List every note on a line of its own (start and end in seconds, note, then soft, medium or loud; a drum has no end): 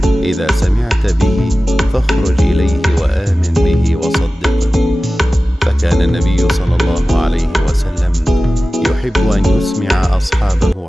0.00 0.22 F#1 loud
0.00 0.58 F#3 medium
0.00 0.58 A3 medium
0.00 0.58 C#4 medium
0.00 0.58 A4 loud
0.00 kick loud
0.00 shaker medium
0.33 shaker soft
0.49 0.84 G#1 loud
0.49 finger snap medium
0.49 cross-stick loud
0.49 shaker medium
0.62 kick loud
0.62 shaker medium
0.91 1.39 A1 loud
0.91 finger snap medium
0.91 cross-stick medium
0.91 shaker medium
1.09 shaker medium
1.20 1.63 F#3 loud
1.20 1.63 A3 medium
1.20 1.63 C#4 medium
1.20 1.63 A4 loud
1.20 kick loud
1.20 shaker medium
1.38 mid tom medium
1.50 1.88 F#1 loud
1.50 shaker medium
1.67 1.84 F#3 medium
1.67 1.85 A3 medium
1.67 1.85 C#4 medium
1.67 1.85 A4 medium
1.67 shaker medium
1.79 finger snap medium
1.79 kick medium
1.79 cross-stick loud
1.79 shaker medium
1.97 2.21 G#1 medium
2.09 2.30 F#3 medium
2.09 2.30 A3 medium
2.09 2.30 C#4 medium
2.09 2.30 A4 medium
2.09 finger snap medium
2.09 cross-stick loud
2.09 shaker medium
2.26 2.36 B1 medium
2.26 shaker medium
2.38 2.76 C#2 loud
2.38 2.93 E3 loud
2.38 2.93 G#3 medium
2.38 2.93 C#4 medium
2.38 2.94 G#4 loud
2.38 kick loud
2.38 shaker medium
2.68 shaker soft
2.84 3.19 C#2 loud
2.84 finger snap medium
2.84 cross-stick loud
2.84 shaker medium
2.97 kick loud
2.97 shaker medium
3.26 3.58 E2 loud
3.26 shaker medium
3.44 shaker medium
3.56 3.94 C#2 loud
3.56 3.98 E3 loud
3.56 3.98 G#3 medium
3.56 3.99 C#4 medium
3.56 3.99 G#4 loud
3.56 kick loud
3.56 shaker medium
3.73 mid tom medium
3.86 shaker medium
4.02 4.20 E3 medium
4.02 4.20 G#3 medium
4.02 4.20 C#4 medium
4.02 4.20 G#4 medium
4.02 shaker medium
4.14 finger snap medium
4.14 kick medium
4.14 cross-stick medium
4.14 shaker medium
4.44 4.92 A1 medium
4.44 4.65 E3 medium
4.44 4.65 B3 medium
4.44 4.65 C#4 medium
4.44 4.65 A4 medium
4.44 finger snap medium
4.44 cross-stick loud
4.44 shaker medium
4.61 shaker medium
4.74 5.29 E3 medium
4.74 5.29 B3 medium
4.74 5.29 C#4 medium
4.74 5.29 A4 loud
4.74 kick loud
4.74 shaker medium
5.03 mid tom medium
5.03 open hi-hat soft
5.03 shaker soft
5.20 5.54 B1 medium
5.20 finger snap medium
5.20 cross-stick loud
5.20 shaker medium
5.33 kick loud
5.33 shaker medium
5.62 6.10 C#2 loud
5.62 finger snap medium
5.62 cross-stick loud
5.62 shaker medium
5.79 shaker medium
5.91 6.34 E3 medium
5.91 6.34 B3 medium
5.91 6.34 C#4 medium
5.91 6.34 A4 loud
5.91 kick loud
5.91 shaker medium
6.09 mid tom medium
6.21 6.59 A1 loud
6.21 shaker medium
6.38 6.55 E3 medium
6.38 6.55 B3 medium
6.38 6.55 C#4 medium
6.38 6.55 A4 medium
6.38 shaker medium
6.50 finger snap medium
6.50 kick medium
6.50 cross-stick loud
6.50 shaker medium
6.67 6.91 B1 loud
6.67 mid tom loud
6.80 7.00 E3 medium
6.80 7.00 B3 medium
6.80 7.00 C#4 medium
6.80 7.00 A4 medium
6.80 finger snap medium
6.80 cross-stick loud
6.80 shaker medium
6.96 7.07 D#1 medium
6.96 shaker medium
7.09 7.47 E1 loud
7.09 7.64 F#3 loud
7.09 7.64 B3 medium
7.09 7.64 E4 medium
7.09 7.64 G#4 loud
7.09 kick loud
7.09 shaker medium
7.39 shaker soft
7.55 7.90 F#1 medium
7.55 finger snap medium
7.55 cross-stick loud
7.55 shaker medium
7.68 kick medium
7.68 shaker medium
7.97 8.21 G#1 medium
7.97 shaker medium
8.15 shaker medium
8.26 8.65 E1 loud
8.26 8.69 F#3 medium
8.26 8.69 B3 medium
8.26 8.69 E4 medium
8.26 8.69 G#4 loud
8.26 kick loud
8.26 shaker medium
8.44 mid tom medium
8.56 shaker medium
8.73 8.90 F#3 medium
8.73 8.90 B3 medium
8.73 8.91 E4 medium
8.73 8.91 G#4 medium
8.73 shaker medium
8.85 finger snap medium
8.85 kick medium
8.85 cross-stick medium
8.85 shaker medium
9.15 9.63 F#1 loud
9.15 9.42 F#3 medium
9.15 9.43 A3 medium
9.15 9.43 C#4 medium
9.15 9.43 A4 loud
9.15 finger snap medium
9.15 cross-stick loud
9.15 shaker medium
9.32 shaker medium
9.44 9.99 F#3 loud
9.44 9.99 A3 medium
9.44 9.99 C#4 medium
9.44 10.00 A4 loud
9.44 kick loud
9.44 shaker medium
9.74 shaker soft
9.90 10.25 G#1 loud
9.90 finger snap medium
9.90 cross-stick loud
9.90 shaker medium
10.03 kick loud
10.03 shaker medium
10.32 10.72 A1 loud
10.32 finger snap medium
10.32 cross-stick medium
10.32 shaker medium
10.50 shaker medium
10.62 10.72 F#3 loud
10.62 10.72 A3 medium
10.62 10.72 C#4 medium
10.62 10.72 A4 loud
10.62 kick loud
10.62 shaker medium